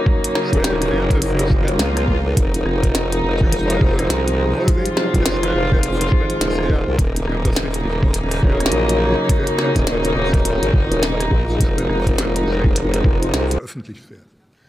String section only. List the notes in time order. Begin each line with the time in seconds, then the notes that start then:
Already playing: C#3 F#3 A#3 D#4
2.37 C3 F3 G#3 D#4
4.68 F4
6.99 C#3 F#3 A#3 D#4
11.60 C3 F3 G#3